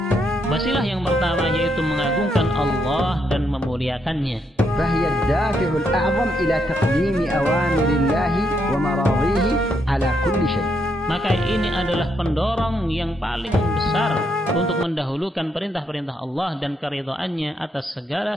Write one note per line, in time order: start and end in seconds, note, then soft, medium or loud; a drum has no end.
0.00 0.10 G3 medium
0.00 0.15 F4 medium
0.10 0.64 F1 medium
0.10 0.43 G#3 medium
0.10 0.45 G#4 medium
0.10 frame drum medium
0.44 0.78 A#3 medium
0.44 0.80 A#4 medium
0.74 1.28 C2 medium
0.74 frame drum medium
1.07 1.38 C4 medium
1.07 1.30 C5 medium
1.07 frame drum medium
1.32 1.42 C#5 medium
1.38 2.19 F1 medium
1.38 1.92 C4 medium
1.38 1.57 B4 medium
1.38 frame drum medium
1.57 2.38 C5 medium
1.97 2.03 G#3 soft
2.04 2.35 A#3 medium
2.35 2.89 F1 medium
2.35 2.42 G#3 medium
2.35 3.07 G#4 medium
2.35 frame drum medium
2.44 2.50 G#3 soft
2.53 2.58 G#3 soft
2.60 2.66 G#3 soft
2.67 2.73 G#3 soft
2.75 2.81 G#3 soft
2.83 2.86 G#3 soft
2.87 2.93 G#3 soft
2.94 3.01 G#3 soft
2.98 3.52 C2 medium
2.98 frame drum medium
3.31 frame drum medium
3.62 4.43 F1 medium
3.62 frame drum medium
4.59 5.12 F1 medium
4.59 5.53 G#3 medium
4.59 5.56 G#4 medium
4.59 frame drum medium
5.22 5.76 C2 medium
5.22 frame drum medium
5.53 5.83 A#3 medium
5.53 5.87 A#4 medium
5.53 frame drum medium
5.85 6.66 F1 medium
5.85 6.76 C4 medium
5.85 6.83 C5 medium
5.85 frame drum medium
6.76 6.82 D#4 medium
6.81 7.36 F1 medium
6.81 7.29 C#4 medium
6.81 7.12 C#5 medium
6.81 frame drum medium
7.12 7.19 C#5 medium
7.17 7.28 D#5 medium
7.27 7.46 C#4 medium
7.27 7.45 C#5 medium
7.43 8.00 C2 medium
7.43 7.72 C4 medium
7.43 7.78 C5 medium
7.43 frame drum medium
7.72 7.78 G#3 soft
7.76 8.09 A#3 medium
7.76 8.10 A#4 medium
7.76 frame drum medium
8.09 8.91 F1 medium
8.09 8.50 G#3 medium
8.09 8.75 G#4 medium
8.09 frame drum medium
8.51 8.57 G#3 medium
8.58 9.05 G3 medium
8.73 9.03 F4 medium
9.04 9.60 F1 medium
9.04 9.35 G#3 medium
9.04 9.10 A#4 medium
9.04 frame drum medium
9.09 9.38 G#4 medium
9.35 9.43 A#3 medium
9.35 9.42 C5 medium
9.41 9.51 C4 medium
9.41 9.74 A#4 medium
9.50 9.72 A#3 medium
9.70 10.23 C2 medium
9.70 frame drum medium
10.00 10.34 C4 medium
10.00 10.32 C5 medium
10.00 frame drum medium
10.30 11.25 G#3 medium
10.30 11.30 G#4 medium
10.34 11.15 F1 medium
10.34 frame drum medium
11.28 11.83 F1 medium
11.28 11.36 F3 medium
11.28 12.01 F4 medium
11.28 11.32 G4 medium
11.28 frame drum medium
11.37 11.44 F3 soft
11.46 11.52 F3 soft
11.55 11.61 F3 soft
11.64 11.68 F3 soft
11.70 11.75 F3 soft
11.76 11.82 F3 soft
11.85 11.91 F3 soft
11.92 12.47 C2 medium
11.92 11.98 F3 soft
11.92 frame drum medium
12.26 frame drum medium
12.58 13.38 F1 medium
12.58 frame drum medium
13.47 13.51 A#3 medium
13.52 13.80 D#2 medium
13.52 14.83 D#3 medium
13.52 14.46 G#3 medium
13.52 14.52 G#4 medium
13.52 darbuka dum medium
13.52 frame drum medium
13.86 14.12 D#3 medium
14.17 darbuka tek medium
14.17 frame drum medium
14.46 14.83 A#3 medium
14.46 darbuka tek medium
14.46 frame drum medium
14.51 14.83 A#4 medium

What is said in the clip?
Wasilah yang pertama yaitu mengagungkan Allah dan memuliakannya. فهي الدافع الأعظم إلى تقديم أوامر الله ومراضيه على كل شيء Maka ini adalah pendorong yang paling besar untuk mendahulukan perintah-perintah Allah dan keridhaannya atas segala